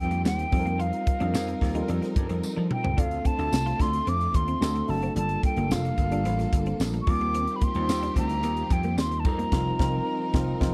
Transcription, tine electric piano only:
Already playing: G3 C4 D#4 F4 A#4
0.52 G3 C4 D#4 F4 A4
0.59 A#4
1.20 G3 C4 D#4 F4 A#4
1.75 G3 C4 D#4 F4 A4
1.83 A#4
2.97 A3 C4 D4 F4 A4
3.38 A3 C4 D4 F4 A4
4.60 A3 C4 D4 F#4 A4
4.88 A3 C4 D4 F#4 A4
5.15 G3 A#3 D4 F4 A4
5.56 G3 A3 D4 F4 A4
5.63 A#3
6.11 G3 A#3 D4 F4 A4
7.06 G3 C4 D#4 F4 A#4
7.75 G3 C4 D#4 F4 C5
9.24 G3 C4 D#4 F4 A4
9.32 A#4
9.52 C4 D#4 F4
9.60 A#4
9.79 C4 D#4 F4 A#4
10.34 C4 D#4 F4 A#4
10.60 C4 D#4 F4 A#4

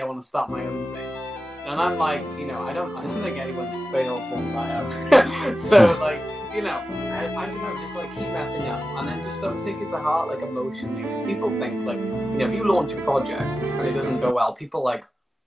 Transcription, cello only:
0.94 G4
1.37 E4
1.80 F4
2.66 A4
3.09 G4
3.51 F4
3.94 D4
4.36 E4
5.22 G4
5.63 A4
6.06 G4
6.49 E4
7.34 E4
7.76 G#4
8.19 A4
9.04 G#4
9.47 A4
10.37 B3
10.59 A3
10.81 C4
11.03 D4
11.24 C4
11.46 B3
11.68 A3
11.90 G3
12.12 A3
12.97 E4
13.18 D4
13.40 F4
13.60 G4
13.82 F4
14.03 E4
14.25 D4

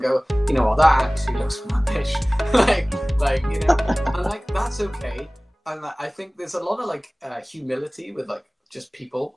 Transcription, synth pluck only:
0.30 G#4
0.82 C#5
1.35 G#4
1.87 C#5
2.39 G#4
2.92 C#5
3.44 G#4
3.96 C#5
4.49 G#4
5.01 C#5
5.54 G#4

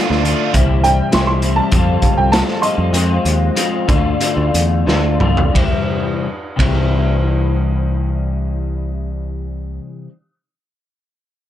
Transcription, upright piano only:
0.84 G5
1.14 C6
1.27 C6
1.56 A5
2.17 G5
2.32 A5
2.62 D#5 C6

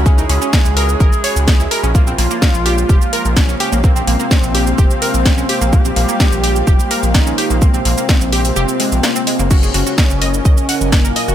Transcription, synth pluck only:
0.06 C#4
0.18 D#4
0.29 C#4
0.42 C#4
0.77 A#4
1.00 A#4
1.24 C#5
1.60 E4
1.71 A#4
1.83 C#4
1.95 A#3
2.07 C4
2.18 A#3
2.31 A#3
2.66 G4
2.89 G4
3.13 A#4
3.49 C#4
3.60 G4
3.72 A#3
3.84 A#3
3.96 C4
4.07 A#3
4.20 A#3
4.55 G4
4.78 G4
5.02 A#4
5.38 C#4
5.49 G4
5.61 A#3
5.73 A#3
5.85 C4
5.96 A#3
6.09 A#3
6.44 G4
6.67 G4
6.91 A#4
7.27 C#4
7.38 G4
7.50 A#3
7.62 A#3
7.74 C4
7.85 A#3
7.98 A#3
8.33 G4
8.56 G4
8.80 G#3
9.03 A#3
9.16 C4
9.27 G#3
9.39 A#3
9.51 F#4
9.63 G#4
9.74 F#4
9.87 F#4
10.22 D#5
10.45 D#5
10.69 F#5
11.05 A#4
11.16 D#5
11.28 F#4

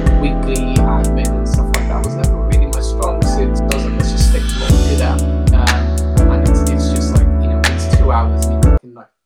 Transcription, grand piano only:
Already playing: E3 G#3 C4 D4 G4
0.75 E3 A3 B3 D4 G4
3.21 E3 A3 B3 D4 G4
4.69 E3 A3 C#4 D4 F#4
6.16 E3 A3 C#4 D4 E4
6.44 E3 A3 C#4 D4 A4
8.62 E3 A3 C#4 D4 A4

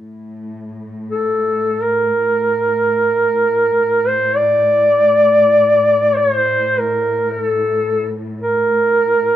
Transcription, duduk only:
1.11 A4
1.82 A#4
4.08 C5
4.37 D5
6.17 C#5
6.36 C5
6.79 A#4
7.31 A#4
7.43 A4
8.42 A#4

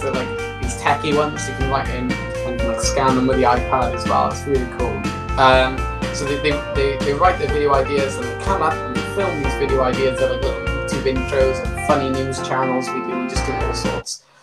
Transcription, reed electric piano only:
5.54 C4 D4 A#4
5.78 C4 D4 A4
6.02 C4 D4 F4
6.26 C4 D4 A4
6.51 C4 D4 C5
6.76 C4 D4 A#4
7.00 C4 D4 G4
7.24 D4 G4 A#4
7.73 D4 G4 A#4
7.98 D4 G4 A#4
8.23 D4 G4 C5
8.47 D4 G4 A#4
8.71 D4 G4 A4
8.95 D4 G4 A#4
9.20 D4 G4 A#4
9.44 C#4 F4 A#4
9.69 C#4 F4 A#4
9.93 C#4 F4 C5
10.18 C#4 F4 A#4
10.42 C#4 F4 A#4
10.67 C#4 F4 A#4
10.91 C#4 F4 A#4
11.16 C4 F4 A4
11.65 C4 F4 A4
11.89 C4 F4 G4
12.14 C4 F4 C5
12.37 C4 F4 A4
12.62 C4 F4 C5
12.87 C4 F4 A4
13.11 C4 F4 G4
13.36 C4 D4 A#4
13.61 C4 D4 A#4
13.85 C4 D4 A#4

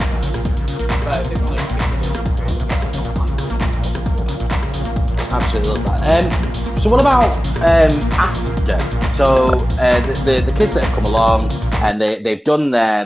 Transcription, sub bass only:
0.12 A#1
0.23 A#1
0.34 A#1
0.57 A#1
0.79 A#1
1.13 A#1
1.24 A#1
1.47 A#1
1.70 A#1
1.92 A#1
2.03 A#1
2.15 A#1
2.37 A#1
2.60 A#1
2.93 A#1
3.05 A#1
3.27 A#1
3.50 A#1
3.73 A#1
3.83 A#1
3.95 A#1
4.18 A#1
4.40 A#1
4.74 A#1
4.85 A#1
5.08 A#1
5.30 A#1
5.53 A#1
5.64 A#1
5.75 A#1
5.98 A#1
6.21 A#1
6.54 A#1
6.66 A#1
6.88 A#1
7.11 A#1
7.33 A#1
7.44 A#1
7.56 A#1
7.78 A#1
8.01 A#1
8.34 A#1
8.46 A#1
8.69 A#1
8.91 A#1
9.14 A#1
9.25 A#1
9.36 A#1
9.59 A#1
9.82 A#1
10.15 A#1
10.27 A#1
10.49 A#1
10.72 A#1
10.94 A#1
11.05 A#1
11.17 A#1
11.39 A#1
11.62 A#1

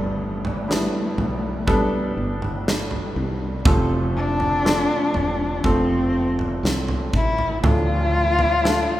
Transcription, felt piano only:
Already playing: G2 D3 G3 B3 D4 A4
0.68 G3 B3 D4 E4
1.67 G3 B3 D4 A4
3.66 C3 F3 A3 C4 A4
4.64 F3 A3 C4 A4
5.64 F3 A3 C4 A4
7.64 A2 F3 A3 D4 A4
8.63 F3 A3 D4 A4

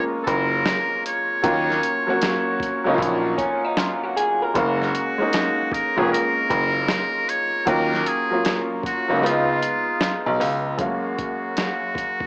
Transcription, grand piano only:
0.27 F#1
1.44 D#2
2.86 C#2
2.99 A#1
4.55 F#1
5.98 F1
6.50 F#1
7.67 D#2
9.10 C#2
9.23 C#2
10.26 B1
10.40 C#2

